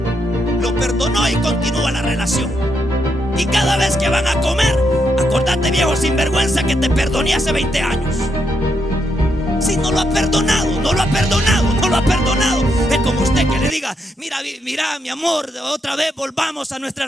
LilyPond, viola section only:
\new Staff \with { instrumentName = "Viola section" } { \time 4/4 \key g \minor \tempo 4 = 105 <d d'>16 r16 <d d'>16 <d d'>16 <d d'>16 <d d'>16 r16 <d d'>16 <d d'>16 <d d'>16 <d d'>16 <d d'>16 <d d'>16 r16 <d d'>16 r16 | <g e'>16 r16 <g e'>16 <g e'>16 <g e'>16 <g e'>16 r16 <g e'>16 <g e'>16 <g e'>16 <g e'>16 <g e'>16 <g e'>16 r16 <g e'>16 r16 | <g e'>16 r16 <g e'>16 <g e'>16 <g e'>16 <g e'>16 r16 <g e'>16 <g e'>16 <g e'>16 <g e'>16 <g e'>16 <g e'>16 r16 <g e'>16 r16 | <g ees'>16 r16 <g ees'>16 <g ees'>16 <g ees'>16 <g ees'>16 r16 <g ees'>16 <g ees'>16 <g ees'>16 <g ees'>16 <g ees'>16 <g ees'>16 r16 <g ees'>16 r16 |
<g ees'>16 r16 <g ees'>16 <g ees'>16 <g ees'>16 <g ees'>16 r16 <g ees'>16 <g ees'>16 <g ees'>16 <g ees'>16 <g ees'>16 <g ees'>16 r16 <g ees'>16 r16 | <g bes>16 <bes d'>16 <d' g'>16 <bes d'>16 <g bes>16 <bes d'>16 <d' g'>16 r16 <g bes>16 <bes d'>16 <d' g'>16 <bes d'>16 <g bes>16 <bes d'>16 <d' g'>16 <bes d'>16 | }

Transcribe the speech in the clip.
lo perdonó y continúa la relación. Y cada vez que van a comer, acordate viejo sinvergüenza que te perdoné hace 20 años. Si no lo ha perdonado, no lo ha perdonado, no lo ha perdonado. Es como usted que le diga, mira, mira, mi amor, otra vez volvamos a nuestra